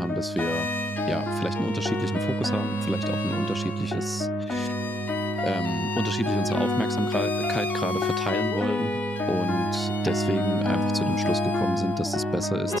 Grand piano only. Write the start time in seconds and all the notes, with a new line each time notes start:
0.09 D#4
0.39 B3
0.97 D#4
1.26 F4
1.85 F#4
2.14 D#4
2.44 B3
3.03 D#4
3.32 F4
3.91 F#4
4.20 D#4
4.50 B3
5.09 D#4
5.38 F5
5.96 F#4
6.26 D#4
6.55 B3
7.14 D#4
7.43 F5
8.02 F#4
8.31 D#4
8.61 B3
9.20 D#4
9.48 F4
10.07 F#4
10.37 D#4
10.66 B3
11.25 D#4
11.54 F4
12.13 F#4
12.43 D#4
12.72 G#4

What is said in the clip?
haben, dass wir ja, vielleicht einen unterschiedlichen Fokus haben, vielleicht auch ein unterschiedliches, ähm, unterschiedlich unsere Aufmerksamkeit gerade verteilen wollen und deswegen einfach zu dem Schluss gekommen sind, dass es besser ist,